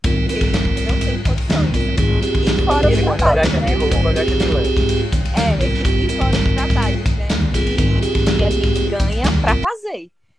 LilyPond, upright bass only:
\new Staff \with { instrumentName = "Upright bass" } { \clef bass \time 4/4 \key aes \major \tempo 4 = 124 aes,,8 r16 aes,,8 aes,,16 r16 aes,8 r16 aes,,16 r16 ees,8 aes,,8 | aes,,8 r16 aes,,8 aes,,16 r16 aes,8 r16 aes,,16 r16 ees,8 aes,,8 | aes,,8 r16 aes,,8 aes,,16 r16 aes,8 r16 aes,,16 r16 ees,8 aes,,8 | aes,,8 r16 aes,,8 aes,,16 r16 aes,8 r16 aes,,16 r16 ees,8 aes,,8 |
aes,,8 r16 aes,,8 aes,,16 r16 aes,8 r16 aes,,16 r16 ees,8 aes,,8 | }